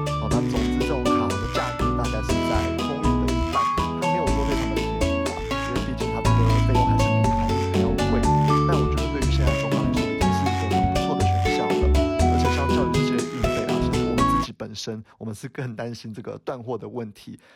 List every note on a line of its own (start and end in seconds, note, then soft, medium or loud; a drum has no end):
0.00 0.29 D2 medium
0.00 0.30 D3 soft
0.00 0.30 A3 soft
0.00 0.31 D4 medium
0.00 0.31 F4 medium
0.00 0.29 D6 medium
0.06 0.55 D5 medium
0.06 short guiro medium
0.06 maracas medium
0.30 0.55 B1 medium
0.30 0.79 B2 medium
0.30 0.79 D3 medium
0.30 0.80 B3 medium
0.30 0.80 D4 medium
0.30 0.80 F#4 medium
0.30 high bongo medium
0.30 long guiro medium
0.30 maracas medium
0.56 1.03 B1 medium
0.56 0.80 F#4 medium
0.56 high bongo soft
0.56 maracas soft
0.80 1.04 D3 soft
0.80 1.05 B3 medium
0.80 1.04 D4 medium
0.80 1.04 F#4 medium
0.80 1.05 B4 medium
0.80 high bongo medium
0.80 short guiro medium
0.80 maracas soft
1.05 1.41 F#2 medium
1.05 1.29 D3 medium
1.05 1.29 B3 medium
1.05 1.29 D4 medium
1.05 1.29 F#4 medium
1.05 1.29 D5 medium
1.05 1.57 D6 medium
1.05 short guiro medium
1.05 maracas medium
1.30 1.54 B4 medium
1.30 muted nylon-string guitar stroke medium
1.30 high bongo medium
1.30 long guiro medium
1.30 maracas medium
1.42 1.78 B1 medium
1.55 2.03 D4 medium
1.55 1.81 E6 loud
1.55 high bongo soft
1.55 maracas soft
1.79 2.27 B1 medium
1.79 2.28 D3 medium
1.79 2.28 B3 medium
1.79 2.29 D4 medium
1.79 2.29 F#4 medium
1.79 2.27 D6 medium
1.79 high bongo medium
1.79 low bongo medium
1.79 short guiro medium
1.79 maracas soft
2.04 2.29 B4 medium
2.04 high bongo soft
2.04 short guiro medium
2.04 maracas medium
2.29 2.53 E2 medium
2.29 2.78 B2 medium
2.29 2.77 E3 medium
2.29 2.78 G#3 medium
2.29 2.78 B3 medium
2.29 2.77 E4 medium
2.29 2.78 E4 medium
2.29 high bongo medium
2.29 long guiro medium
2.29 maracas medium
2.54 3.01 E2 medium
2.54 maracas soft
2.78 3.02 E3 soft
2.78 3.03 G#3 medium
2.78 3.03 B3 medium
2.78 3.02 E4 medium
2.78 3.27 G#4 medium
2.78 high bongo medium
2.78 short guiro medium
2.78 maracas soft
3.03 3.39 B1 medium
3.03 3.27 E3 medium
3.03 3.27 G#3 medium
3.03 3.27 B3 medium
3.03 3.27 E4 medium
3.03 3.55 B5 medium
3.03 short guiro medium
3.03 maracas medium
3.28 3.52 E4 medium
3.28 muted nylon-string guitar stroke medium
3.28 high bongo medium
3.28 long guiro medium
3.28 maracas medium
3.40 3.76 E2 medium
3.53 4.01 G#4 medium
3.53 3.79 C#6 loud
3.53 maracas soft
3.77 4.25 E2 medium
3.77 4.25 E3 medium
3.77 4.26 G#3 medium
3.77 4.26 B3 medium
3.77 4.27 E4 medium
3.77 4.04 B5 medium
3.77 high bongo medium
3.77 low bongo medium
3.77 short guiro medium
3.77 maracas soft
4.02 4.50 C#5 medium
4.02 5.97 A5 medium
4.02 short guiro medium
4.02 maracas medium
4.27 4.50 A1 medium
4.27 4.75 E3 medium
4.27 4.75 A3 medium
4.27 4.76 C#4 medium
4.27 4.76 E4 medium
4.27 high bongo medium
4.27 long guiro medium
4.27 maracas medium
4.52 4.99 A1 medium
4.52 4.76 E4 medium
4.52 high bongo soft
4.52 maracas soft
4.76 5.00 E3 medium
4.76 5.00 A3 medium
4.76 5.01 C#4 medium
4.76 5.00 E4 medium
4.76 5.01 A4 medium
4.76 high bongo medium
4.76 short guiro medium
4.76 maracas soft
5.01 5.37 E2 medium
5.01 5.25 A3 medium
5.01 5.25 C#4 medium
5.01 5.25 E4 medium
5.01 5.25 C#5 medium
5.01 short guiro medium
5.01 maracas medium
5.26 5.50 A4 medium
5.26 muted nylon-string guitar stroke medium
5.26 high bongo medium
5.26 long guiro medium
5.26 maracas medium
5.38 5.74 A1 medium
5.51 5.99 C#4 medium
5.51 high bongo soft
5.51 maracas soft
5.75 6.23 A1 medium
5.75 6.23 E3 medium
5.75 6.24 A3 medium
5.75 6.25 C#4 medium
5.75 6.25 E4 medium
5.75 high bongo medium
5.75 low bongo medium
5.75 short guiro medium
5.75 maracas soft
6.00 6.24 A4 medium
6.00 high bongo medium
6.00 short guiro medium
6.00 maracas medium
6.24 6.84 A1 loud
6.24 6.49 E3 medium
6.24 6.49 B3 medium
6.24 6.49 C#4 medium
6.24 6.48 E4 medium
6.24 6.77 B5 loud
6.24 high bongo medium
6.24 long guiro medium
6.24 maracas medium
6.49 6.73 B3 soft
6.49 6.74 C#4 soft
6.49 6.73 E4 soft
6.49 6.98 E4 medium
6.49 maracas soft
6.73 7.23 E3 medium
6.73 7.23 B3 medium
6.73 7.23 C#4 medium
6.73 7.24 E4 medium
6.73 7.23 A5 loud
6.73 high bongo medium
6.73 short guiro medium
6.73 maracas soft
6.87 7.01 A1 medium
6.99 7.23 A2 medium
6.99 7.47 C#5 medium
6.99 short guiro medium
6.99 maracas medium
7.23 7.48 F#1 medium
7.23 7.70 A5 medium
7.23 muted nylon-string guitar stroke medium
7.23 high bongo medium
7.23 long guiro medium
7.23 maracas medium
7.48 7.84 F#2 loud
7.48 7.73 A3 soft
7.48 7.73 C#4 soft
7.48 7.72 F#4 soft
7.48 7.97 A4 medium
7.48 maracas soft
7.73 7.97 C#3 medium
7.73 7.98 F#3 medium
7.73 7.98 A3 medium
7.73 7.97 C#4 medium
7.73 7.97 F#4 medium
7.73 high bongo medium
7.73 low bongo medium
7.73 short guiro medium
7.73 maracas soft
7.86 7.98 E1 medium
7.98 8.22 F#1 medium
7.98 8.22 A3 soft
7.98 8.22 C#4 soft
7.98 8.46 D4 medium
7.98 8.22 F#4 medium
7.98 8.22 G#5 medium
7.98 short guiro medium
7.98 maracas medium
8.23 8.82 D2 loud
8.23 8.47 D3 medium
8.23 8.47 A3 medium
8.23 8.47 D4 medium
8.23 8.46 F#4 medium
8.23 8.50 A5 loud
8.23 high bongo medium
8.23 long guiro medium
8.23 maracas medium
8.48 8.72 A3 soft
8.48 8.72 D4 soft
8.48 8.72 F#4 soft
8.48 8.96 A4 medium
8.48 8.95 D6 loud
8.48 high bongo soft
8.48 maracas soft
8.72 9.21 D3 medium
8.72 9.22 A3 medium
8.72 9.22 D4 medium
8.72 9.22 F#4 medium
8.72 high bongo medium
8.72 short guiro medium
8.72 maracas soft
8.85 8.97 D2 medium
8.97 9.21 C2 medium
8.97 9.46 E4 medium
8.97 short guiro medium
8.97 maracas medium
9.22 9.46 C#2 loud
9.22 muted nylon-string guitar stroke medium
9.22 high bongo medium
9.22 long guiro medium
9.22 maracas medium
9.46 9.82 C#3 medium
9.46 9.71 G#3 soft
9.46 9.71 C#4 soft
9.46 9.70 E4 soft
9.46 9.95 C#5 medium
9.46 high bongo soft
9.46 maracas soft
9.71 9.95 C#3 medium
9.71 9.95 E3 medium
9.71 9.96 G#3 medium
9.71 9.95 C#4 medium
9.71 9.95 E4 medium
9.71 high bongo medium
9.71 low bongo medium
9.71 short guiro medium
9.71 maracas soft
9.83 9.95 B1 medium
9.96 10.20 E2 medium
9.96 10.21 G#3 soft
9.96 10.20 C#4 soft
9.96 10.20 E4 medium
9.96 10.21 A4 medium
9.96 high bongo soft
9.96 short guiro medium
9.96 maracas medium
10.21 10.80 F#2 loud
10.21 10.45 C#3 medium
10.21 10.45 F#3 medium
10.21 10.45 A3 medium
10.21 10.45 C#4 medium
10.21 10.44 F#4 medium
10.21 10.68 G#5 loud
10.21 high bongo medium
10.21 long guiro medium
10.21 maracas medium
10.45 10.69 A3 soft
10.45 10.70 C#4 soft
10.45 10.70 F#4 soft
10.45 10.94 F#4 medium
10.45 maracas soft
10.70 11.19 C#3 medium
10.70 11.19 F#3 medium
10.70 11.19 A3 medium
10.70 11.20 C#4 medium
10.70 11.20 F#4 medium
10.70 11.21 F#5 loud
10.70 high bongo medium
10.70 short guiro medium
10.70 maracas soft
10.83 10.97 F#2 loud
10.95 11.19 F#3 loud
10.95 11.44 D5 medium
10.95 short guiro medium
10.95 maracas medium
11.20 11.44 F#2 medium
11.20 11.68 F#5 medium
11.20 muted nylon-string guitar stroke medium
11.20 high bongo medium
11.20 long guiro medium
11.20 maracas medium
11.45 11.81 F#3 medium
11.45 11.69 A3 soft
11.45 11.69 D4 soft
11.45 11.69 F#4 soft
11.45 11.93 A4 medium
11.45 maracas soft
11.69 11.93 D3 medium
11.69 11.94 A3 medium
11.69 11.94 D4 medium
11.69 11.93 F#4 medium
11.69 high bongo medium
11.69 low bongo medium
11.69 short guiro medium
11.69 maracas soft
11.82 11.94 C#2 medium
11.94 12.18 F#2 medium
11.94 12.19 A3 soft
11.94 12.19 D4 soft
11.94 12.43 E4 medium
11.94 12.18 F#4 medium
11.94 12.22 E5 medium
11.94 short guiro medium
11.94 maracas medium
12.19 12.78 E2 loud
12.19 12.43 B2 medium
12.19 12.44 E3 medium
12.19 12.44 G#3 medium
12.19 12.44 B3 medium
12.19 12.43 F#4 medium
12.19 12.46 F#5 loud
12.19 high bongo medium
12.19 long guiro medium
12.19 maracas medium
12.44 12.68 G#3 soft
12.44 12.69 B3 soft
12.44 12.68 F#4 soft
12.44 12.93 B4 medium
12.44 12.92 B5 loud
12.44 high bongo soft
12.44 maracas soft
12.69 13.17 B2 medium
12.69 13.17 E3 medium
12.69 13.18 G#3 medium
12.69 13.18 B3 medium
12.69 13.18 F#4 medium
12.69 high bongo medium
12.69 short guiro medium
12.69 maracas soft
12.82 12.95 E2 medium
12.94 13.41 E3 medium
12.94 13.42 G#4 medium
12.94 short guiro medium
12.94 maracas medium
13.18 muted nylon-string guitar stroke medium
13.18 high bongo medium
13.18 long guiro medium
13.18 maracas medium
13.43 13.79 E3 medium
13.43 13.67 G#3 soft
13.43 13.68 B3 soft
13.43 13.67 F#4 medium
13.43 13.92 E5 medium
13.43 high bongo soft
13.43 maracas soft
13.67 13.92 B2 medium
13.67 13.92 E3 medium
13.67 13.92 G#3 medium
13.67 13.92 B3 medium
13.67 13.91 F#4 medium
13.67 high bongo medium
13.67 low bongo medium
13.67 short guiro medium
13.67 maracas soft
13.80 13.92 C#2 medium
13.92 14.17 B1 medium
13.92 14.18 G#3 soft
13.92 14.17 B3 soft
13.92 14.17 F#4 medium
13.92 14.17 A4 medium
13.92 high bongo soft
13.92 short guiro medium
13.92 maracas medium
14.17 14.47 A1 loud
14.17 14.42 E3 medium
14.17 14.42 B3 medium
14.17 14.42 C#4 medium
14.17 14.41 E4 medium
14.17 14.47 C#6 loud
14.17 high bongo medium
14.17 long guiro medium
14.17 maracas medium
14.42 14.47 C#4 soft
14.42 14.47 E4 soft
14.42 14.47 E4 medium
14.42 maracas soft